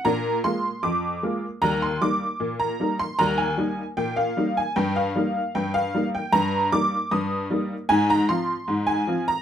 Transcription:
<<
  \new Staff \with { instrumentName = "Honky-tonk piano" } { \time 2/4 \key ees \major \tempo 4 = 76 bes''8 c'''8 d'''4 | bes''16 c'''16 d'''8. bes''8 c'''16 | bes''16 aes''8. g''16 f''8 aes''16 | g''16 f''8. g''16 f''8 g''16 |
bes''8 d'''8 ees'''4 | aes''16 bes''16 c'''8. aes''8 bes''16 | }
  \new Staff \with { instrumentName = "Honky-tonk piano" } { \clef bass \time 2/4 \key ees \major <bes, d'>8 <aes bes f'>8 f,8 <aes bes f'>8 | <ees, g>8 <g bes ees'>8 bes,8 <g bes ees'>8 | <ees, g>8 <g bes ees'>8 bes,8 <g bes ees'>8 | g,8 <g bes ees'>8 g,8 <g bes ees'>8 |
g,8 <g bes ees'>8 g,8 <g bes ees'>8 | aes,8 <f c' f'>8 aes,8 <f c' f'>8 | }
>>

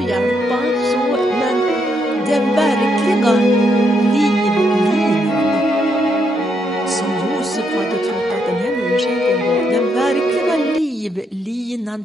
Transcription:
<<
  \new Staff \with { instrumentName = "Violin" } { \time 6/8 \key b \major \tempo 4. = 55 dis''4. fis''4. | gis''2. | gis''4. e''4. | fis''2~ fis''8 r8 |
dis''4. dis''4. | }
  \new Staff \with { instrumentName = "Violin" } { \time 6/8 \key b \major b'4. cis''4. | b'8 ais'8 gis'8 b'8 ais'8 gis'8~ | gis'4. gis'4. | ais'4. dis''8 cis''8 b'8 |
b'4. cis''4. | }
  \new Staff \with { instrumentName = "Cello" } { \time 6/8 \key b \major b'8 ais'8 gis'8 fis'16 gis'16 fis'16 e'16 dis'8 | cis'4. b4. | gis'8 fis'8 e'8 dis'4. | cis'4. dis'16 e'16 fis'16 ais'16 gis'16 ais'16 |
b'8 ais'8 gis'16 e'16 fis'4 dis'8 | }
  \new Staff \with { instrumentName = "Viola" } { \time 6/8 \key b \major b4. ais4. | gis2. | gis4. cis'4. | fis4. ais4 r8 |
b4. ais4. | }
>>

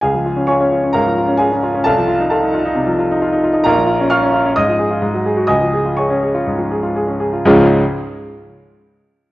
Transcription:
\new Staff \with { instrumentName = "Grand piano" } { \time 4/4 \key des \major \tempo 4 = 130 << { <aes' f'' aes''>4 <des'' aes'' des'''>4 <bes' f'' bes''>4 <aes' f'' aes''>4 | <a' f'' a''>4 <a' f'' a''>2~ <a' f'' a''>8 r8 | <bes' f'' bes''>4 <f'' des''' f'''>4 <ees'' ees'''>2 | <ees'' aes'' ees'''>4 <des'' aes'' des'''>2~ <des'' aes'' des'''>8 r8 |
<des, aes, f aes des' f'>8 r2. r8 | } \\ { des,16 f16 f'16 des'16 f'16 des'16 f'16 des'16 aes,16 f16 f'16 des'16 f'16 des'16 f'16 des'16 | c,16 f16 f'16 ees'16 f'16 ees'16 f'16 ees'16 c16 f16 f'16 ees'16 f'16 ees'16 f'16 ees'16 | bes,,16 f16 f'16 des'16 f'16 des'16 f'16 des'16 aes,16 f16 aes'16 f'16 aes,16 ges16 aes'16 ges'16 | des,16 f16 aes'16 f'16 aes'16 des'16 aes'16 f'16 aes,16 f16 aes'16 f'16 aes'16 des'16 aes'16 f'16 |
r1 | } >> }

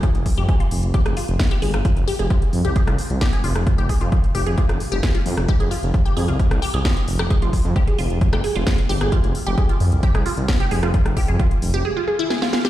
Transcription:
<<
  \new Staff \with { instrumentName = "Synth arpeggio sound" } { \time 4/4 \key f \minor \tempo 4 = 132 f'16 r8 g'16 aes'16 f'16 r8 g'16 aes'16 f'16 r8 g'16 aes'16 f'16 | r8 g'16 aes'16 f'16 r8 g'16 aes'16 f'16 r8 g'16 aes'16 f'16 r16 | r16 g'16 aes'16 f'16 r8 g'16 aes'16 f'16 r8 g'16 aes'16 f'16 r8 | g'16 aes'16 f'16 r8 g'16 aes'16 f'16 r8 g'16 aes'16 f'16 r8 g'16 |
aes'16 f'16 r8 g'16 aes'16 f'16 r8 g'16 aes'16 f'16 r8 g'16 aes'16 | f'16 r8 g'16 aes'16 f'16 r8 g'16 aes'16 f'16 r8 g'16 aes'16 f'16 | r8 g'16 aes'16 f'16 r8 g'16 aes'16 f'16 aes'16 e'16 aes'16 f'16 f''16 g'16 | }
  \new Staff \with { instrumentName = "Detuned saw bass" } { \clef bass \time 4/4 \key f \minor r16 f,,16 r16 f,16 r8 f,,16 f,,16 r16 f,,16 r16 f,,16 r8 g,,16 g,,16 | r16 f,,16 r16 f,,16 r8 f,16 c,16 r16 c,16 r16 c,16 r8 f,,16 f,,16 | r16 f,,16 r16 f,16 r8 f,,16 f,,16 r16 f,,16 r16 f,,16 r8 f,16 f,,16 | r16 f,,16 r16 f,,16 r8 f,16 c,16 r16 c,16 r16 c,16 r8 f,,16 f,,16 |
r16 f,,16 r16 f,16 r8 f,,16 f,,16 r16 f,,16 r16 f,,16 r8 g,,16 g,,16 | r16 f,,16 r16 f,,16 r8 f,16 c,16 r16 c,16 r16 c,16 r8 f,,16 f,,16 | r16 f,,16 r16 f,16 r8 f,,16 f,,16 r2 | }
  \new DrumStaff \with { instrumentName = "Drums" } \drummode { \time 4/4 <hh bd>16 hh16 <hho bd>16 hh16 <hh bd>16 hh16 hho16 hh16 <hh bd>16 <hh ss>16 hho16 hh16 <hh bd sn>16 hh16 hho16 <hh ss>16 | <hh bd>16 hh16 hho16 hh16 <hh bd>16 hh16 hho16 hh16 <hh bd>16 <hh ss>16 hho16 hh16 <hh bd sn>16 hh16 hho16 ss16 | <hh bd>16 hh16 <hho bd>16 hh16 <hh bd>16 hh16 hho16 hh16 <hh bd>16 <hh ss>16 hho16 hh16 <hh bd sn>16 hh16 hho16 <hh ss>16 | <hh bd>16 hh16 hho16 hh16 <hh bd>16 hh16 hho16 hh16 <hh bd>16 <hh ss>16 hho16 hh16 <hh bd sn>16 hh16 hho16 ss16 |
<hh bd>16 hh16 <hho bd>16 hh16 <hh bd>16 hh16 hho16 hh16 <hh bd>16 <hh ss>16 hho16 hh16 <hh bd sn>16 hh16 hho16 <hh ss>16 | <hh bd>16 hh16 hho16 hh16 <hh bd>16 hh16 hho16 hh16 <hh bd>16 <hh ss>16 hho16 hh16 <hh bd sn>16 hh16 hho16 <hh ss>16 | <hh bd>16 <hh ss>16 <hho bd>16 hh16 <hh bd>16 hh16 hho16 hh16 r4 sn16 sn16 sn16 sn16 | }
>>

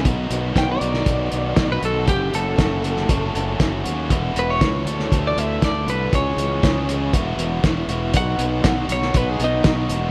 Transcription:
<<
  \new Staff \with { instrumentName = "Clean electric guitar" } { \time 4/4 \key b \mixolydian \tempo 4 = 119 r4 g''16 d''2 b'16 a'8 | g'8 a'2. r8 | r8 b'16 cis''4. d''16 e''8 d''8 b'8 | cis''2 r2 |
fis''4. cis''8 b'16 gis'16 dis'4 r8 | }
  \new Staff \with { instrumentName = "Overdriven electric guitar" } { \time 4/4 \key b \mixolydian <dis b dis' fis'>4 <dis b dis' fis'>8 <b dis' fis'>8 <dis b dis' fis'>4 <dis b dis' fis'>8 <b dis' fis'>8 | <fis a cis' fis'>4 <fis a cis' fis'>8 <a cis' fis'>8 <fis a cis' fis'>4 <fis a cis' fis'>8 <a cis' fis'>8 | <e b e' fis'>4 <e b e' fis'>8 <e a d' a'>8 <e a d' a'>4 <e a d' a'>8 <a d' a'>8 | <e gis cis' gis'>4 <e gis cis' gis'>8 <gis cis' gis'>8 <e b e' fis'>4 <e b e' fis'>8 <b e' fis'>8 |
<b dis' fis'>4 <b dis' fis'>8 <dis' fis'>8 <b dis' fis'>4 <b dis' fis'>8 <dis' fis'>8 | }
  \new Staff \with { instrumentName = "Fingered electric bass" } { \clef bass \time 4/4 \key b \mixolydian b,,8 b,,8 b,,8 b,,8 b,,8 b,,8 b,,8 b,,8 | fis,,8 fis,,8 fis,,4 fis,,8 fis,,8 fis,,8 dis,8 | e,,8 e,,8 cis,8 d,8 d,8 d,8 d,8 c,8 | cis,8 cis,8 cis,4 e,,8 e,,8 e,,8 e,,8 |
b,,8 b,,8 b,,8 b,,8 b,,8 b,,8 b,,8 e,,8 | }
  \new DrumStaff \with { instrumentName = "Drums" } \drummode { \time 4/4 <hh bd>8 hh8 <hh bd sn>8 hh16 sn16 <hh bd>8 hh8 <hh bd sn>8 hh8 | <hh bd>8 hh8 <hh bd sn>8 hh16 sn16 <hh bd>8 hh8 <hh bd sn>8 hh8 | <hh bd>8 hh8 <hh bd sn>8 hh16 sn16 <hh bd>8 hh8 <hh bd sn>8 hh8 | <hh bd>8 hh8 <hh bd sn>8 hh8 <hh bd>8 hh8 <hh bd sn>8 hh8 |
<hh bd>8 hh8 <hh bd sn>8 hh16 sn16 <hh bd>8 hh8 <hh bd sn>8 hh8 | }
>>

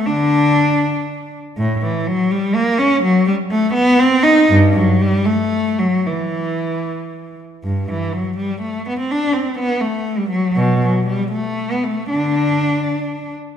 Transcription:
\new Staff \with { instrumentName = "Cello" } { \clef bass \time 6/8 \key d \mixolydian \tempo 4. = 80 << { d'2~ d'8 r8 | \key e \minor a,8 e8 fis8 g8 ais8 cis'8 | fis8 g8 a8 b8 c'8 dis'8 | g,8 fis8 g8 a4 fis8 |
e2~ e8 r8 | \key d \mixolydian g,8 e8 fis8 g8 a8 b16 c'16 | d'8 c'8 b8 a8. g16 fis8 | b,8 fis8 g8 a8. b16 a8 |
d'2~ d'8 r8 | } \\ { d4. r4. | r2. | r2. | r2. |
r2. | r2. | r2. | r2. |
d4. r4. | } >> }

